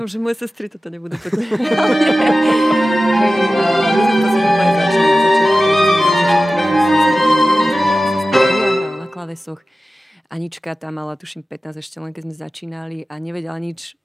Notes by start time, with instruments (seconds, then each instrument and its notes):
1.63 cello C2, viola D#4, violin D#5 G5
1.91 violin D5
2.18 cello D#2, violin C5 G#5
2.32 violin A#5
2.45 violin C6
2.73 cello D2, viola F4, violin A#5
3.13 violin G#5
3.27 cello C2, viola G4, violin G5
3.40 violin G5
3.53 violin F5
3.82 cello D2, violin B4 G5
3.97 violin G#5
4.09 violin G5
4.35 cello F2, violin D5 G#5
4.77 violin G5
4.90 cello D#2, viola G4, violin A#5
5.45 cello G2, violin D#5 C6
5.61 violin D6
5.74 violin D#6
5.89 violin D6
6.00 cello F2, viola F4, violin D5 C6
6.15 violin A#5
6.29 violin G#5
6.56 cello G2, viola D#4, violin C5 G5
6.74 violin G#5
6.87 violin A#5
7.12 cello D#2, viola D#4
7.16 violin C6
7.60 violin A#5
7.71 cello G2, viola D4, violin D5 B5
8.32 cello C3, viola G4, violin C5 E6